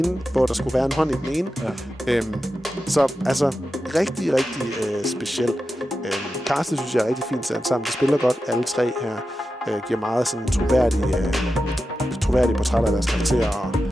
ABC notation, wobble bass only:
X:1
M:4/4
L:1/8
Q:"Swing 16ths" 1/4=138
K:Cm
V:1 name="Wobble bass" clef=bass
C,,3 B,,,3 z2 | C,,3 B,,,4 F,, | F,,3 E,,3 z2 | F,,3 E,,3 z2 |
F,,3 E,,3 z2 | z8 | C,,3 B,,,3 z2 | C,,3 B,,,3 z2 |]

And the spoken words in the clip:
ene, hvor der skulle være en hånd i den ene. Ja. Øhm, så altså, rigtig, rigtig øh, speciel. Øhm, Karsten synes jeg er rigtig fint sat sammen. De spiller godt, alle tre her. Øh, giver meget sådan troværdig, øh, troværdige portrætter af deres karakterer, og,